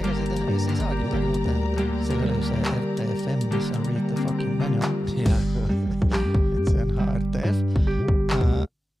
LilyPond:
<<
  \new Staff \with { instrumentName = "String section" } { \time 4/4 \key g \minor \tempo 4 = 138 <g' bes' d'' bes''>1~ | <g' bes' d'' bes''>1~ | <g' bes' d'' bes''>1 | r1 |
r1 | }
  \new Staff \with { instrumentName = "Synth keys" } { \time 4/4 \key g \minor <d bes g'>4 r8 <d bes g'>8. r16 <d bes g'>4 r8 | <d bes g'>8 r16 <d bes bes'>8 r16 <d bes g'>16 <d bes g'>4. r8. | <d bes g'>4 r8 <d bes c'>8. r16 <d bes f'>4 r8 | r1 |
r1 | }
  \new Staff \with { instrumentName = "Harp" } { \clef bass \time 4/4 \key g \minor <g g'>4 g4 g'2 | g4 g4 g'2 | g4 g4 g'2 | g4 g4 g'2 |
g4 g4 g'2 | }
  \new Staff \with { instrumentName = "808-style bass" } { \clef bass \time 4/4 \key g \minor g,,4 g,8. g,,8 d16 g,,8. d,8.~ | d,2~ d,16 r4. r16 | r1 | g,,4 g,16. g,,16. bes,,8 g,16 g,,8 g,16 g,,8.~ |
g,,4 g,8. g,,8 d16 g,,8. d,8. | }
  \new DrumStaff \with { instrumentName = "Drums" } \drummode { \time 4/4 hh8 hh16 hh16 r8 hh16 hh16 r4 hh4 | hh8. hh16 r4 <hc hh>8. hh16 r16 hh8 hh16 | hh8 hh16 hh16 r8 hh16 hh16 r4 <hc hh>4 | <cymc bd>4 r8. bd16 hc8 bd8 r16 bd8. |
r4 r8. bd16 r8 bd8 hc16 bd8. | }
>>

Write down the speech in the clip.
ega see ei tähenda, see ei saagi midagi muud tähendada ju, see ei ole ju see RTFM, mis on read the fucking manual et see on HRTF. Äh,